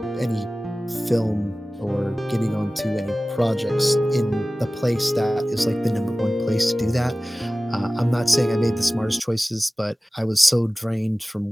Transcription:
0.00 1.25 A#2 medium
0.00 1.86 F4 medium
0.00 0.64 G4 medium
0.35 1.83 A#3 soft
0.64 1.83 F3 medium
0.95 1.83 D4 soft
1.25 1.86 F2 medium
1.87 2.48 C3 medium
1.87 2.47 D#3 soft
1.87 3.68 D#4 soft
1.87 2.17 G4 soft
1.87 2.79 C5 soft
2.18 3.40 G4 loud
2.48 3.70 D#3 medium
2.79 3.08 D5 loud
3.08 3.67 C3 medium
3.08 3.39 C5 medium
3.39 3.70 A#4 loud
3.69 4.32 C3 medium
3.69 4.31 D#3 soft
3.69 4.01 G#3 soft
3.69 4.32 G#4 medium
4.02 5.57 G#3 soft
4.32 5.57 D#3 medium
4.32 4.63 G4 medium
4.65 4.95 G4 medium
4.94 5.53 C3 soft
4.94 5.57 G#4 medium
5.57 6.80 A#2 medium
5.57 6.18 A#3 soft
5.57 5.88 D4 soft
5.57 6.19 F4 soft
5.57 6.48 A#4 loud
5.88 7.38 D4 soft
6.18 7.38 A#3 medium
6.18 6.80 C5 medium
6.49 7.10 A#4 medium
6.80 7.41 F2 medium
6.80 7.39 F4 soft
7.10 8.03 G4 medium
7.40 8.64 A#2 medium
7.40 8.63 F4 medium
7.73 9.20 D4 soft
8.03 9.20 A#3 medium
8.33 9.20 G#4 medium
8.64 9.20 F2 medium
8.64 9.20 F4 soft

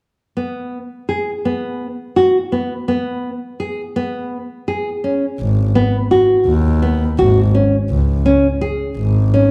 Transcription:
0.37 0.78 B3 medium
1.09 1.29 G#4 soft
1.45 1.86 B3 medium
2.16 2.37 F#4 medium
2.52 2.73 B3 soft
2.88 3.29 B3 medium
3.60 3.80 G#4 soft
3.96 4.37 B3 medium
4.68 4.88 G#4 medium
5.04 5.24 C#4 soft
5.40 5.69 G#1 medium
5.75 5.96 B3 medium
6.11 6.52 F#4 medium
6.46 7.06 D#2 medium
6.82 7.03 B3 medium
7.19 7.48 G#1 medium
7.19 7.39 F#4 medium
7.55 7.75 C#4 soft
7.90 8.20 C#2 medium
8.26 8.46 C#4 medium
8.61 9.02 G#4 medium
8.98 9.51 G#1 medium
9.34 9.51 C#4 medium

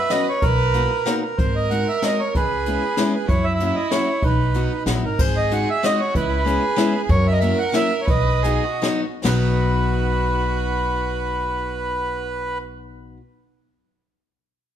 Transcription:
0.00 0.42 B4 loud
0.00 0.11 E5 medium
0.10 0.27 F#3 medium
0.10 0.28 B3 soft
0.10 0.28 C#4 soft
0.10 0.28 F#4 medium
0.10 0.27 D#5 loud
0.10 snare medium
0.10 closed hi-hat soft
0.29 0.44 C#5 medium
0.42 0.84 B1 medium
0.42 1.21 A#4 loud
0.42 1.19 B4 loud
0.42 kick medium
0.42 closed hi-hat medium
0.74 0.91 A#3 medium
0.74 0.91 B3 soft
0.74 0.91 D#4 soft
0.74 0.91 F#4 medium
0.74 closed hi-hat soft
1.05 1.23 A#3 medium
1.05 1.23 B3 medium
1.05 1.23 D#4 medium
1.05 1.23 F#4 medium
1.05 snare medium
1.05 closed hi-hat soft
1.22 1.39 A#4 medium
1.37 1.80 G#1 medium
1.37 2.38 A#4 medium
1.37 1.55 C5 medium
1.37 kick medium
1.37 closed hi-hat soft
1.56 1.70 D#5 medium
1.70 1.87 G#3 soft
1.70 1.88 C4 soft
1.70 1.88 D#4 soft
1.70 1.88 F#4 soft
1.70 1.88 F#5 medium
1.70 closed hi-hat medium
1.88 2.04 E5 medium
2.02 2.19 G#3 medium
2.02 2.19 C4 soft
2.02 2.19 D#4 soft
2.02 2.19 F#4 medium
2.02 2.20 D#5 medium
2.02 snare medium
2.02 closed hi-hat soft
2.20 2.34 C#5 medium
2.35 2.76 C#2 medium
2.35 3.30 G#4 medium
2.35 3.13 B4 medium
2.35 kick medium
2.35 closed hi-hat soft
2.66 2.82 G#3 soft
2.66 2.83 B3 soft
2.66 2.83 C#4 soft
2.66 2.83 E4 medium
2.66 closed hi-hat medium
2.97 3.14 G#3 medium
2.97 3.14 B3 medium
2.97 3.14 C#4 medium
2.97 3.14 E4 medium
2.97 snare medium
2.97 closed hi-hat soft
3.15 3.30 B4 medium
3.28 3.69 F#2 loud
3.28 4.25 E4 loud
3.28 3.45 C#5 medium
3.28 kick medium
3.28 closed hi-hat soft
3.44 3.53 E5 medium
3.54 3.64 E5 medium
3.60 3.77 F#3 medium
3.60 3.76 A#3 soft
3.60 3.77 C#4 medium
3.60 3.77 E4 soft
3.60 closed hi-hat medium
3.65 3.75 E5 medium
3.75 3.91 D#5 medium
3.91 4.08 F#3 medium
3.91 4.08 A#3 soft
3.91 4.08 C#4 medium
3.91 4.08 E4 medium
3.91 4.24 C#5 medium
3.91 snare medium
3.91 closed hi-hat soft
4.22 4.65 B1 medium
4.22 4.89 D#4 medium
4.22 4.83 B4 medium
4.22 kick medium
4.22 closed hi-hat soft
4.54 4.71 F#3 soft
4.54 4.71 B3 soft
4.54 4.72 D#4 soft
4.54 4.72 F#4 medium
4.54 closed hi-hat soft
4.86 5.01 A#1 medium
4.86 5.04 F#3 medium
4.86 5.04 B3 medium
4.86 5.03 D#4 medium
4.86 5.06 E4 medium
4.86 5.04 F#4 medium
4.86 snare medium
4.86 closed hi-hat soft
5.03 5.17 G#1 medium
5.03 5.20 D#4 medium
5.03 5.21 A#4 medium
5.19 5.61 G#1 medium
5.19 5.85 G#4 medium
5.19 5.36 C5 loud
5.19 kick medium
5.19 crash medium
5.37 5.52 D#5 medium
5.51 5.68 G#3 soft
5.51 5.68 C4 soft
5.51 5.68 D#4 soft
5.51 5.68 F#4 medium
5.51 5.69 F#5 medium
5.51 closed hi-hat medium
5.70 5.85 E5 loud
5.83 5.99 G#3 medium
5.83 6.00 C4 medium
5.83 6.00 D#4 soft
5.83 6.15 F#4 medium
5.83 6.00 F#4 medium
5.83 6.01 D#5 loud
5.83 snare medium
5.83 closed hi-hat soft
6.00 6.14 C#5 medium
6.14 6.56 C#2 medium
6.14 6.46 E4 medium
6.14 6.93 B4 loud
6.14 kick medium
6.14 closed hi-hat medium
6.45 6.62 G#3 medium
6.45 6.62 B3 soft
6.45 6.62 C#4 soft
6.45 6.62 E4 medium
6.45 7.11 G#4 medium
6.45 closed hi-hat medium
6.76 6.93 G#3 medium
6.76 6.94 B3 medium
6.76 6.94 C#4 medium
6.76 6.94 E4 medium
6.76 snare medium
6.76 closed hi-hat soft
6.95 7.01 B4 medium
7.09 7.51 F#2 loud
7.09 8.07 A#4 loud
7.09 7.27 C#5 loud
7.09 kick medium
7.09 closed hi-hat soft
7.27 7.33 E5 loud
7.32 7.39 D#5 medium
7.39 7.58 F#3 medium
7.39 7.58 A#3 medium
7.39 7.59 C#4 medium
7.39 7.59 E4 medium
7.39 7.59 E5 loud
7.39 closed hi-hat soft
7.58 7.74 F#5 medium
7.72 7.90 F#3 medium
7.72 7.91 A#3 medium
7.72 7.91 C#4 medium
7.72 7.91 E4 medium
7.72 8.01 E5 loud
7.72 snare medium
7.72 closed hi-hat soft
8.01 8.09 C#5 medium
8.05 8.56 B1 medium
8.05 8.44 B4 loud
8.05 kick medium
8.05 closed hi-hat soft
8.10 9.01 D#5 medium
8.43 8.64 F#3 medium
8.43 8.64 B3 soft
8.43 8.64 D#4 soft
8.43 8.64 F#4 medium
8.43 8.66 G#4 medium
8.43 closed hi-hat medium
8.64 9.04 F#4 medium
8.82 9.03 F#3 medium
8.82 9.04 B3 medium
8.82 9.04 D#4 medium
8.82 9.04 F#4 medium
8.82 snare medium
8.82 closed hi-hat soft
9.24 13.17 B1 medium
9.24 13.17 F#3 medium
9.24 13.18 B3 medium
9.24 13.19 D#4 medium
9.24 12.58 F#4 medium
9.24 13.20 F#4 medium
9.24 12.58 B4 medium
9.24 snare medium
9.24 crash medium

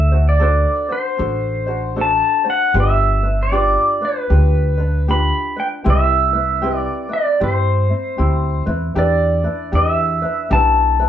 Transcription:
0.00 0.64 D2 medium
0.00 0.12 D4 medium
0.00 0.11 F#4 medium
0.00 0.12 A4 medium
0.00 0.11 C5 medium
0.00 0.24 E5 medium
0.12 0.40 D4 soft
0.12 0.40 F#4 soft
0.12 0.40 C5 soft
0.29 0.93 D5 medium
0.40 0.89 D4 medium
0.40 0.88 F#4 medium
0.40 0.89 A4 medium
0.40 0.88 C5 medium
0.89 1.18 D4 soft
0.89 1.18 F#4 soft
0.89 1.18 C5 soft
0.89 2.01 C5 medium
1.18 2.20 A1 medium
1.18 1.67 D4 medium
1.18 1.67 F#4 medium
1.18 1.67 A4 medium
1.18 1.65 C5 medium
1.67 1.96 D4 soft
1.67 1.96 F#4 soft
1.67 1.96 C5 medium
1.96 2.45 D4 medium
1.96 2.44 F#4 medium
1.96 2.45 A4 medium
1.96 2.43 C5 medium
2.01 2.49 A5 medium
2.44 2.74 D4 soft
2.44 2.74 F#4 soft
2.44 2.74 C5 medium
2.50 2.75 F#5 medium
2.74 3.75 G1 loud
2.74 3.23 D4 medium
2.74 3.23 F4 medium
2.74 3.23 G4 medium
2.74 3.22 B4 medium
2.80 3.42 E5 medium
3.23 3.51 D4 soft
3.23 3.51 F4 soft
3.23 3.52 B4 soft
3.43 4.05 D5 medium
3.52 4.01 D4 medium
3.52 4.01 F4 medium
3.52 4.01 G4 medium
3.52 4.00 B4 medium
4.02 4.29 D4 soft
4.02 4.30 F4 soft
4.02 4.30 B4 soft
4.02 5.13 B4 medium
4.30 5.31 D2 medium
4.30 4.78 D4 medium
4.30 4.77 F4 medium
4.30 4.78 G4 medium
4.30 4.76 B4 medium
4.78 5.07 D4 soft
4.78 5.07 F4 soft
4.78 5.07 B4 medium
5.08 5.56 D4 medium
5.08 5.57 F4 medium
5.08 5.56 G4 medium
5.08 5.55 B4 medium
5.08 5.59 B5 medium
5.56 5.84 D4 soft
5.56 5.85 F4 soft
5.56 5.84 B4 soft
5.56 5.67 G5 medium
5.84 6.86 C2 medium
5.84 6.33 C4 medium
5.84 6.32 E4 medium
5.84 6.33 G4 medium
5.84 6.32 B4 medium
5.90 6.77 E5 medium
6.33 6.61 C4 soft
6.33 6.62 E4 soft
6.33 6.62 B4 soft
6.62 7.10 C4 medium
6.62 7.09 E4 medium
6.62 7.11 G4 medium
6.62 7.08 B4 medium
6.77 7.13 D5 medium
7.09 7.40 C4 soft
7.09 7.40 E4 soft
7.09 7.39 B4 soft
7.13 7.42 D5 medium
7.40 7.91 G2 medium
7.40 7.89 C4 medium
7.40 7.89 E4 medium
7.40 7.89 G4 medium
7.40 8.64 C5 medium
7.90 8.17 C4 soft
7.90 8.18 E4 soft
8.18 8.63 D2 medium
8.18 8.67 C4 medium
8.18 8.66 E4 medium
8.18 8.66 G4 medium
8.66 8.93 E2 medium
8.66 8.96 C4 soft
8.66 8.95 E4 medium
8.66 8.95 B4 medium
8.95 9.46 E2 medium
8.95 9.44 D4 medium
8.95 9.43 E4 medium
8.95 9.44 G4 medium
8.95 9.43 B4 medium
8.95 9.77 D5 medium
9.44 9.72 D4 soft
9.44 9.72 E4 soft
9.44 9.73 B4 soft
9.72 10.23 E2 medium
9.72 10.22 D4 medium
9.72 10.22 E4 medium
9.72 10.21 G4 medium
9.72 10.21 B4 medium
9.72 10.54 E5 medium
10.22 10.50 D4 soft
10.22 10.51 E4 soft
10.22 10.51 B4 medium
10.50 11.09 B1 medium
10.50 10.99 D4 medium
10.50 10.99 E4 medium
10.50 10.99 G4 medium
10.50 10.98 B4 medium
10.50 11.09 A5 medium
11.00 11.09 D4 soft
11.00 11.09 E4 soft
11.00 11.09 B4 medium

